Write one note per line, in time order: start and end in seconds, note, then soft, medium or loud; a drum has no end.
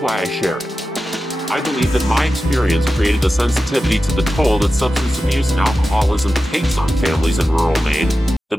0.00 1.79 E3 medium
0.00 1.62 G3 medium
0.00 1.63 C4 medium
0.00 1.79 C4 medium
0.00 1.64 E4 medium
0.00 1.79 G4 medium
0.00 1.65 A4 medium
0.00 1.79 A4 medium
0.00 riser medium
0.08 0.43 G4 medium
0.08 closed hi-hat medium
0.17 closed hi-hat soft
0.25 closed hi-hat medium
0.43 1.44 A4 medium
0.43 closed hi-hat medium
0.60 closed hi-hat medium
0.60 closed hi-hat loud
0.69 closed hi-hat soft
0.78 closed hi-hat medium
0.95 snare loud
0.95 closed hi-hat loud
0.95 closed hi-hat medium
1.06 snare soft
1.13 snare loud
1.13 closed hi-hat medium
1.30 closed hi-hat medium
1.39 closed hi-hat soft
1.48 closed hi-hat medium
1.57 closed hi-hat soft
1.65 snare loud
1.65 closed hi-hat medium
1.65 closed hi-hat loud
1.80 2.34 C2 loud
1.80 2.34 E3 loud
1.80 7.20 E3 medium
1.80 2.35 C4 medium
1.80 8.37 C4 medium
1.80 4.59 D4 medium
1.80 2.36 D4 loud
1.80 7.20 B4 loud
1.80 kick loud
1.80 closed hi-hat medium
1.80 crash loud
1.85 2.36 B4 loud
2.00 closed hi-hat loud
2.00 closed hi-hat medium
2.17 snare loud
2.17 closed hi-hat medium
2.27 snare soft
2.35 closed hi-hat medium
2.35 open hi-hat medium
2.43 3.65 C2 loud
2.43 2.51 E3 medium
2.43 2.52 C4 medium
2.43 2.52 D4 medium
2.43 2.53 B4 medium
2.53 closed hi-hat medium
2.69 2.94 E3 medium
2.69 2.94 C4 medium
2.69 2.94 D4 medium
2.69 2.95 B4 loud
2.69 closed hi-hat medium
2.69 closed hi-hat loud
2.87 snare loud
2.87 closed hi-hat medium
2.95 3.04 E3 medium
2.95 3.04 C4 medium
2.95 3.05 D4 medium
2.95 3.05 B4 medium
2.95 kick loud
2.95 closed hi-hat soft
3.05 snare medium
3.05 closed hi-hat medium
3.05 open hi-hat medium
3.14 snare soft
3.22 kick loud
3.22 closed hi-hat medium
3.40 closed hi-hat loud
3.40 closed hi-hat medium
3.49 closed hi-hat soft
3.56 snare loud
3.56 closed hi-hat medium
3.66 snare soft
3.74 closed hi-hat medium
3.74 open hi-hat medium
3.82 3.91 C2 loud
3.82 3.91 E3 medium
3.82 3.91 C4 medium
3.82 3.92 D4 medium
3.82 3.92 B4 medium
3.82 snare soft
3.92 4.17 G1 loud
3.92 closed hi-hat loud
3.92 closed hi-hat medium
4.08 4.33 E3 medium
4.08 4.34 C4 medium
4.08 4.34 D4 medium
4.08 4.35 B4 loud
4.08 kick medium
4.08 closed hi-hat medium
4.19 4.61 G1 loud
4.19 closed hi-hat soft
4.27 snare loud
4.27 closed hi-hat medium
4.35 4.43 E3 medium
4.35 4.44 C4 medium
4.35 4.44 D4 medium
4.35 4.45 B4 loud
4.35 kick loud
4.35 closed hi-hat soft
4.44 closed hi-hat medium
4.44 open hi-hat medium
4.62 5.13 C2 medium
4.62 8.37 E4 medium
4.62 kick loud
4.62 closed hi-hat loud
4.62 closed hi-hat medium
4.79 closed hi-hat medium
4.97 snare loud
4.97 closed hi-hat medium
5.06 snare soft
5.14 closed hi-hat medium
5.14 open hi-hat medium
5.22 6.44 C2 loud
5.22 5.30 E3 medium
5.22 5.31 C4 medium
5.22 5.31 D4 medium
5.22 5.32 B4 medium
5.31 closed hi-hat medium
5.48 5.73 E3 medium
5.48 5.73 C4 medium
5.48 5.74 D4 medium
5.48 5.74 B4 loud
5.48 closed hi-hat medium
5.66 snare loud
5.66 closed hi-hat loud
5.66 closed hi-hat medium
5.74 5.83 E3 medium
5.74 5.83 C4 medium
5.74 5.84 D4 medium
5.74 5.84 B4 loud
5.74 kick loud
5.74 closed hi-hat soft
5.84 snare medium
5.84 closed hi-hat medium
5.84 open hi-hat medium
5.93 snare soft
6.01 kick loud
6.01 closed hi-hat medium
6.18 closed hi-hat medium
6.28 closed hi-hat soft
6.36 snare loud
6.36 closed hi-hat medium
6.45 snare soft
6.54 closed hi-hat medium
6.54 open hi-hat medium
6.61 6.70 C2 loud
6.61 6.70 E3 medium
6.61 6.70 C4 medium
6.61 6.71 D4 medium
6.61 6.71 B4 medium
6.61 snare soft
6.71 6.96 G1 medium
6.71 closed hi-hat medium
6.87 7.12 E3 loud
6.87 7.13 C4 medium
6.87 7.13 D4 medium
6.87 7.14 B4 loud
6.87 kick medium
6.87 closed hi-hat medium
6.97 7.05 G1 loud
6.97 closed hi-hat soft
7.06 7.22 E2 medium
7.06 snare loud
7.06 closed hi-hat medium
7.14 7.21 E3 medium
7.14 7.21 C4 medium
7.14 7.22 D4 medium
7.14 7.22 C5 medium
7.14 kick loud
7.14 closed hi-hat soft
7.22 7.39 A1 medium
7.22 7.36 G3 medium
7.22 8.37 G3 medium
7.22 7.37 C4 medium
7.22 7.37 E4 medium
7.22 8.37 A4 loud
7.22 7.37 A4 medium
7.22 closed hi-hat medium
7.22 open hi-hat medium
7.41 7.92 A1 loud
7.41 kick loud
7.41 closed hi-hat medium
7.41 closed hi-hat loud
7.58 closed hi-hat medium
7.75 snare loud
7.75 closed hi-hat medium
7.85 snare soft
7.93 closed hi-hat medium
7.93 open hi-hat medium
8.01 8.37 A1 loud
8.01 8.10 G3 medium
8.01 8.10 C4 medium
8.01 8.10 E4 medium
8.01 8.11 A4 medium
8.10 closed hi-hat medium
8.27 8.37 G3 medium
8.27 8.37 C4 medium
8.27 8.37 E4 medium
8.27 8.37 A4 loud
8.27 closed hi-hat medium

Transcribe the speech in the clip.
why I shared it. I believe that my experience created a sensitivity to the toll that substance abuse and alcoholism takes on families in rural Maine that